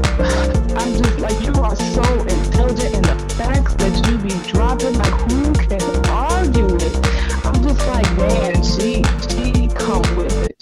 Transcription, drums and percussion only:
0.04 kick, clap, closed hi-hat, shaker
0.19 shaker
0.29 open hi-hat, shaker
0.44 closed hi-hat, shaker
0.54 kick, closed hi-hat, shaker
0.69 closed hi-hat, shaker
0.79 open hi-hat, shaker
0.94 closed hi-hat, shaker
1.04 kick, clap, closed hi-hat, shaker
1.19 closed hi-hat, shaker
1.29 open hi-hat, shaker
1.44 closed hi-hat, shaker
1.54 kick, closed hi-hat, shaker
1.69 shaker
1.79 open hi-hat, shaker
1.94 closed hi-hat, shaker
2.04 kick, clap, closed hi-hat, shaker
2.19 shaker
2.29 open hi-hat, shaker
2.44 closed hi-hat, shaker
2.54 kick, closed hi-hat, shaker
2.69 closed hi-hat, shaker
2.79 open hi-hat, shaker
2.94 closed hi-hat, shaker
3.04 kick, clap, closed hi-hat, shaker
3.19 closed hi-hat, shaker
3.29 open hi-hat, shaker
3.44 closed hi-hat, shaker
3.54 kick, closed hi-hat, shaker
3.69 shaker
3.79 clap, open hi-hat, shaker
3.94 closed hi-hat, shaker
4.04 kick, clap, closed hi-hat, shaker
4.19 shaker
4.30 open hi-hat, shaker
4.44 closed hi-hat, shaker
4.55 kick, closed hi-hat, shaker
4.69 closed hi-hat, shaker
4.79 open hi-hat, shaker
4.94 closed hi-hat, shaker
5.04 kick, clap, closed hi-hat, shaker
5.19 closed hi-hat, shaker
5.29 open hi-hat, shaker
5.44 closed hi-hat, shaker
5.55 kick, closed hi-hat, shaker
5.69 shaker
5.80 open hi-hat, shaker
5.94 closed hi-hat, shaker
6.05 kick, clap, closed hi-hat, shaker
6.19 shaker
6.29 open hi-hat, shaker
6.44 closed hi-hat, shaker
6.54 kick, closed hi-hat, shaker
6.69 closed hi-hat, shaker
6.79 open hi-hat, shaker
6.94 closed hi-hat, shaker
7.04 kick, clap, closed hi-hat, shaker
7.19 closed hi-hat, shaker
7.29 open hi-hat, shaker
7.44 closed hi-hat, shaker
7.54 kick, closed hi-hat, shaker
7.69 closed hi-hat, shaker
7.79 clap, open hi-hat, shaker
7.94 closed hi-hat, shaker
8.04 kick, clap, closed hi-hat, shaker
8.19 closed hi-hat, shaker
8.29 open hi-hat, shaker
8.44 closed hi-hat, shaker
8.54 kick, closed hi-hat, shaker
8.69 closed hi-hat, muted conga, high conga, low conga, shaker
8.80 open hi-hat, shaker
8.94 closed hi-hat, shaker
9.05 kick, clap, closed hi-hat, high conga, shaker
9.19 closed hi-hat, muted conga, shaker
9.30 open hi-hat, high conga, shaker
9.44 closed hi-hat, shaker
9.54 kick, closed hi-hat, muted conga, shaker
9.69 shaker
9.79 open hi-hat, shaker
9.94 closed hi-hat, shaker
10.04 kick, clap, closed hi-hat, muted conga, shaker
10.19 shaker
10.29 open hi-hat, high conga, shaker
10.44 closed hi-hat, muted conga, shaker

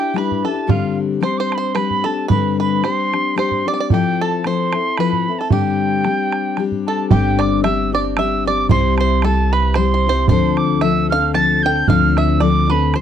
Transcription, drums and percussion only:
0.16 bodhran
0.31 bodhran
0.69 bodhran
1.23 bodhran
1.52 bodhran
1.76 bodhran
1.90 bodhran
2.30 bodhran
2.84 bodhran
3.14 bodhran
3.38 bodhran
3.51 bodhran
3.90 bodhran
4.44 bodhran
4.73 bodhran
4.97 bodhran
5.13 bodhran
5.51 bodhran
6.05 bodhran
6.32 bodhran
6.57 bodhran
6.72 bodhran
7.11 bodhran
7.40 bodhran
7.64 bodhran
8.17 bodhran
8.69 bodhran
8.98 bodhran
9.22 bodhran
9.74 bodhran
10.28 bodhran
10.57 bodhran
10.81 bodhran
11.34 bodhran
11.88 bodhran
12.17 bodhran
12.40 bodhran
12.94 bodhran

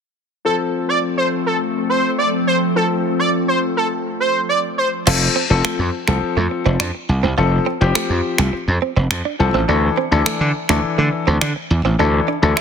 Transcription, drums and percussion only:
5.07 crash
5.65 finger snap
6.08 finger snap
6.80 finger snap
7.95 finger snap
8.38 finger snap
9.11 finger snap
10.26 finger snap
10.69 finger snap
11.41 finger snap
12.57 finger snap

